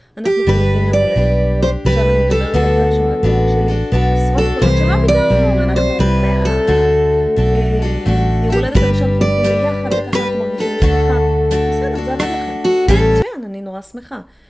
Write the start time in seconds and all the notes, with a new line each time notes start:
0.25 G4
0.47 G1 G3 D4 G4 B4
0.93 D5
1.16 B1 G3 D4 G4 B4
1.62 D4 G4 C5
1.85 C2 G3 D4 G4 B4
2.30 D4 G4 A4 B4
2.54 D2 D3 B3 D4 F#4 A4
3.23 A1 B3 D4 F#4 A4
3.68 D4 F#4 A4
3.92 B1 B3 D4 F#4 A4
4.37 D4 F#4 A4
4.61 C2 C3 E3 G3 C4 E4 C5
5.08 D5
5.30 B1 G3 C4 E4 C5
5.76 C5
5.99 C2 G3 C4 E4 B4
6.45 A4
6.67 D2 D3 A3 D4 F#4 A4
7.36 B1 A3 D4 F#4 A4
7.82 D4 F#4 A4
8.06 A1 A3 D4 F#4 A4
8.50 D4 G4 A4
8.75 G1 G3 D4 G4 B4, kick, closed hi-hat
9.21 D5
9.43 G3 D4 G4 B4, closed hi-hat
9.90 D4 G4 C5
10.12 G3 D4 G4 B4, cross-stick, closed hi-hat
10.58 D4 G4 A4 B4
10.82 D2 D3 A3 D4 F#4 A4, kick, closed hi-hat
11.51 A3 D4 F#4 A4, closed hi-hat
11.95 D4 F#4 A4
12.19 A3 D4 F#4 A4, cross-stick, closed hi-hat
12.64 D4 F#4 A4
12.88 A1 A2 E3 G3 C#4 G4 A4, kick, closed hi-hat